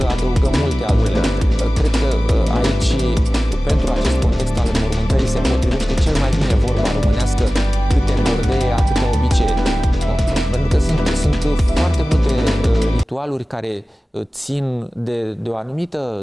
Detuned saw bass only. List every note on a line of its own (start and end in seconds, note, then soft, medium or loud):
0.01 0.17 E1 medium
0.19 0.55 E1 medium
0.54 0.73 E2 loud
0.71 0.79 B1 medium
0.89 1.23 A1 loud
1.24 1.40 G1 medium
1.41 1.75 A1 medium
1.77 2.10 A1 medium
2.12 2.63 A1 loud
2.64 2.80 G1 loud
2.82 2.98 A1 medium
2.99 3.51 A1 medium
3.52 3.68 D1 medium
3.70 4.03 D1 loud
4.05 4.20 C2 medium
4.22 4.56 D1 medium
4.57 4.91 D1 medium
4.92 5.44 D1 medium
5.45 5.61 C2 loud
5.62 5.78 D1 medium
5.80 6.17 D1 medium
6.15 6.49 G1 loud
6.50 6.84 G1 loud
6.85 7.01 D1 medium
7.03 7.37 G1 medium
7.38 7.72 G1 medium
7.73 8.24 G1 loud
8.26 8.41 D1 loud
8.43 8.59 G1 medium
8.61 9.12 G1 medium
9.13 9.29 D2 medium
9.31 9.65 E1 loud
9.66 9.82 D1 loud
9.84 10.17 E1 medium
10.19 10.52 E1 medium
10.54 11.05 E1 loud
11.06 11.22 D1 loud
11.24 11.40 E1 medium
11.41 11.78 E1 medium
11.76 11.95 E2 medium
11.94 12.02 B1 medium
12.12 12.45 A1 loud
12.47 12.63 G1 loud
12.64 12.98 A1 medium
12.99 13.03 A1 medium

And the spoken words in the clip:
adăugăm multe altele. Multe altele. Cred că aici, pentru acest context al înmormântării, se potrivește cel mai bine vorba românească câte bordee, atâtea obicei. Nu? Pentru că sunt, sunt foarte multe uh, ritualuri care uh, țin de, de o anumită